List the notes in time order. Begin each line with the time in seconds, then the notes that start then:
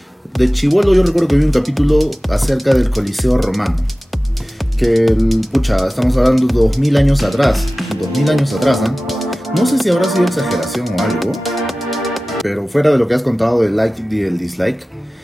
0.35 kick, closed hi-hat
0.47 closed hi-hat
0.59 closed hi-hat
0.71 closed hi-hat
0.83 kick, closed hi-hat
0.94 closed hi-hat
1.06 closed hi-hat
1.18 closed hi-hat
1.30 kick, closed hi-hat
1.42 closed hi-hat
1.53 closed hi-hat
1.65 closed hi-hat
1.77 kick, closed hi-hat
1.89 closed hi-hat
2.01 closed hi-hat
2.12 closed hi-hat
2.24 kick, closed hi-hat
2.36 closed hi-hat
2.48 closed hi-hat
2.60 closed hi-hat
2.72 kick, closed hi-hat
2.83 closed hi-hat
2.95 closed hi-hat
3.07 closed hi-hat
3.19 kick, closed hi-hat
3.31 closed hi-hat
3.42 closed hi-hat
3.54 closed hi-hat
3.66 kick, closed hi-hat
3.78 closed hi-hat
3.90 closed hi-hat
4.01 closed hi-hat
4.13 kick, closed hi-hat
4.25 closed hi-hat
4.37 closed hi-hat
4.49 closed hi-hat
4.60 kick, closed hi-hat
4.72 closed hi-hat
4.84 closed hi-hat
4.96 closed hi-hat
5.08 kick, closed hi-hat
5.19 closed hi-hat
5.31 closed hi-hat
5.43 closed hi-hat
5.55 kick, closed hi-hat
5.67 closed hi-hat
5.78 closed hi-hat
5.90 closed hi-hat
6.02 kick, closed hi-hat
6.14 closed hi-hat
6.26 closed hi-hat
6.38 closed hi-hat
6.49 kick, closed hi-hat
6.61 closed hi-hat
6.73 closed hi-hat
6.85 closed hi-hat
6.97 kick, closed hi-hat
7.09 closed hi-hat
7.20 snare, closed hi-hat
7.32 closed hi-hat
7.44 kick, snare, closed hi-hat
7.56 snare, closed hi-hat
7.68 closed hi-hat
7.79 snare, closed hi-hat
7.91 A3 C4 F4 A4 C5, kick, closed hi-hat
8.03 closed hi-hat
8.15 open hi-hat
8.27 A3 C4 F4 A4 C5, closed hi-hat
8.38 kick, closed hi-hat
8.50 A3 C4 F4 A4 D5, open hi-hat
8.62 open hi-hat
8.74 closed hi-hat
8.86 kick, closed hi-hat
8.98 closed hi-hat
9.09 open hi-hat
9.21 closed hi-hat
9.33 kick, closed hi-hat
9.45 A3 C4 F4 A4 F5, closed hi-hat
9.57 open hi-hat
9.68 closed hi-hat
9.80 kick, closed hi-hat
9.92 A#3 D4 F4 A#4 D5, closed hi-hat
10.04 open hi-hat
10.16 A#3 D4 F4 A#4 D5, closed hi-hat
10.27 kick, closed hi-hat
10.39 A#3 D4 F4 A#4 D5, closed hi-hat
10.51 open hi-hat
10.63 closed hi-hat
10.75 kick, closed hi-hat
10.86 closed hi-hat
10.98 A#3 D4 F4 A#4 F5, open hi-hat
11.10 closed hi-hat
11.22 kick, closed hi-hat
11.34 closed hi-hat
11.45 A#3 D4 F4 A#4 F5, open hi-hat
11.57 A#3 D4 F4 A#4 G5, closed hi-hat
11.69 A#3 D4 G4 A#4 D5, kick, closed hi-hat
11.81 closed hi-hat
11.93 open hi-hat
12.05 A#3 D4 G4 A#4 D5, closed hi-hat
12.16 kick, closed hi-hat
12.28 A#3 D4 G4 A#4 E5, open hi-hat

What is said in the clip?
de chivolo yo recuerdo que vi un capítulo acerca del Coliseo Romano. Que, el- pucha, estamos hablando dos mil años atrás. Dos mil años atrás, ¿ah? No sé si habrá sido exageración o algo. Pero fuera de lo que has contado del like y el dislike.